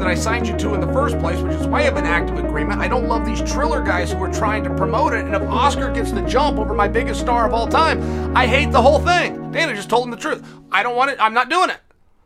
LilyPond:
<<
  \new Staff \with { instrumentName = "Synth arpeggio sound" } { \time 4/4 \key ees \minor \tempo 4 = 126 r16 des'16 ees'16 bes16 ees'16 bes'16 ees'16 ges'16 ees'16 aes'16 aes'16 ges'16 r16 des'16 ees'16 bes16 | d'16 bes'16 d'16 f'16 d'16 aes'16 aes'16 f'16 r16 d'16 d'16 bes16 d'16 bes'16 d'16 f'16 | ees'16 aes'16 aes'16 ges'16 r16 des'16 ees'16 bes16 ees'16 bes'16 ees'16 ges'16 ees'16 aes'16 aes'16 ges'16 | r16 des'16 ees'16 bes16 ees'16 bes'16 ees'16 f'16 ees'16 aes'16 aes'16 f'16 r16 des'16 ees'16 bes16 |
ees'8 r2. r8 | r1 | }
  \new Staff \with { instrumentName = "Upright piano" } { \time 4/4 \key ees \minor ees'8 ges'16 f'16 ees'16 des'8 des'16 bes16 ees'16 des'8 ees'16 des'16 ces'16 des'16 | d'8 ges'16 f'16 ees'16 d'8 d'16 bes16 ees'16 d'8 ees'16 d'16 bes16 d'16 | ees'8 ges'16 f'16 ees'16 des'8 des'16 bes16 ees'16 des'8 ees'16 des'16 ces'16 des'16 | des'8 ges'16 f'16 ees'16 des'8 des'16 bes16 ees'16 des'8 ees'16 des'16 ces'16 des'16 |
<ees' ges' bes' ees''>1~ | <ees' ges' bes' ees''>1 | }
  \new Staff \with { instrumentName = "Analog synth pad" } { \time 4/4 \key ees \minor << { <ees bes ges'>1 | <aes d'>1 | <ees bes ges'>1 | aes1 |
<ees bes des' ges'>1~ | <ees bes des' ges'>1 | } \\ { des'1 | r1 | des'1~ | des'1 |
r1 | r1 | } >> }
  \new Staff \with { instrumentName = "Detuned saw bass" } { \clef bass \time 4/4 \key ees \minor ees,1 | bes,,1 | ees,1 | bes,,1 |
ees,2. r4 | r1 | }
>>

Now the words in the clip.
that I signed you to in the first place, which is why I have an active agreement. I don't love these Triller guys who are trying to promote it. And if Oscar gets the jump over my biggest star of all time, I hate the whole thing. Dana just told him the truth. I don't want it. I'm not doing it.